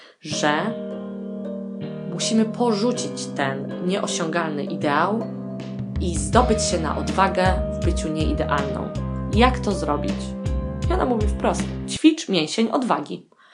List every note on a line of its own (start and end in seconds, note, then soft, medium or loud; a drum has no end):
0.31 0.69 D#3 medium
0.31 0.70 G3 medium
0.31 0.68 A#3 medium
0.31 0.67 D#4 medium
0.31 0.52 A#4 medium
0.31 0.52 D#5 medium
0.68 1.82 G3 soft
0.68 1.82 A#3 soft
0.68 1.81 D#4 soft
0.91 1.07 A4 soft
0.91 1.07 C5 medium
1.45 2.00 A#4 soft
1.45 2.00 D5 medium
1.81 2.94 D#3 soft
1.81 2.95 G3 soft
1.81 2.95 A#3 medium
1.81 2.94 D#4 medium
2.21 2.40 C5 medium
2.21 2.40 D#5 medium
2.94 3.71 C3 medium
2.94 3.72 G3 medium
2.94 3.70 B3 medium
2.94 3.68 E4 medium
2.94 3.16 G4 medium
2.94 3.15 B4 medium
3.69 4.83 G3 soft
3.69 4.83 B3 soft
3.69 4.82 E4 medium
3.69 3.91 A4 medium
3.69 3.90 C5 medium
4.09 4.28 G4 medium
4.09 4.28 C5 medium
4.67 5.03 B4 soft
4.67 5.02 D5 medium
4.81 6.32 C3 soft
4.81 6.33 G3 medium
4.86 6.34 B3 medium
4.86 6.34 E4 medium
5.21 5.41 C5 medium
5.21 5.40 E5 medium
5.60 snare soft
5.79 high tom medium
5.96 mid tom medium
6.16 floor tom medium
6.33 6.63 D#2 loud
6.33 6.91 D#3 medium
6.33 6.92 G3 medium
6.33 6.91 A#3 medium
6.33 6.90 D#4 medium
6.33 6.74 D#5 medium
6.33 kick medium
6.33 closed hi-hat medium
6.33 crash medium
6.71 7.31 D#2 medium
6.71 7.11 F5 medium
6.71 closed hi-hat medium
6.91 7.45 G3 soft
6.91 7.46 A#3 soft
6.91 7.45 D#4 soft
7.08 7.46 D#5 medium
7.08 snare loud
7.08 closed hi-hat medium
7.45 7.92 D2 medium
7.45 8.21 G3 soft
7.45 8.20 A#3 soft
7.45 8.22 D#4 soft
7.45 8.99 D#5 loud
7.45 kick medium
7.45 closed hi-hat medium
7.82 kick medium
7.82 closed hi-hat medium
8.20 8.81 D#2 medium
8.20 8.56 D#3 medium
8.20 8.57 G3 medium
8.20 8.58 A#3 medium
8.20 8.59 D#4 medium
8.20 kick medium
8.20 closed hi-hat medium
8.57 8.94 D#3 medium
8.57 8.94 G3 medium
8.57 8.96 A#3 medium
8.57 8.96 D#4 medium
8.57 snare loud
8.57 closed hi-hat medium
8.95 9.26 C2 medium
8.95 9.91 C3 medium
8.95 9.93 G3 medium
8.95 9.90 E4 medium
8.95 9.38 C5 medium
8.95 closed hi-hat medium
9.33 9.63 C2 loud
9.33 9.75 B4 medium
9.33 kick medium
9.33 closed hi-hat medium
9.70 10.31 C2 medium
9.70 10.12 D5 medium
9.70 closed hi-hat medium
9.90 10.44 G3 soft
9.90 10.45 E4 soft
10.08 11.97 C5 medium
10.08 snare loud
10.08 closed hi-hat medium
10.44 10.92 D2 medium
10.44 11.19 C3 medium
10.44 11.21 G3 medium
10.44 11.23 E4 medium
10.44 kick medium
10.44 closed hi-hat medium
10.82 kick medium
10.82 closed hi-hat medium
11.20 11.81 C2 medium
11.20 11.56 C3 medium
11.20 11.57 G3 medium
11.20 11.59 E4 medium
11.20 kick medium
11.20 closed hi-hat medium
11.57 11.97 C3 medium
11.57 11.97 G3 medium
11.57 11.97 E4 medium
11.57 snare loud
11.57 closed hi-hat medium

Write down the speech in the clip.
że musimy porzucić ten nieosiągalny ideał i zdobyć się na odwagę w byciu nieidealną. Jak to zrobić? Jana mówi wprost: ćwicz mięsień odwagi,